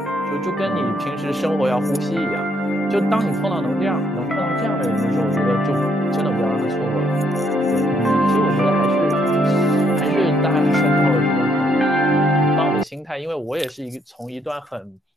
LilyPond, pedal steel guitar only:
\new Staff \with { instrumentName = "Pedal steel guitar" } { \time 4/4 \key d \minor \tempo 4 = 56 c''8 d''4. f''2 | e''4 d''4 r4. c''8 | d''8 e''4 r8 f''4 g''4 | }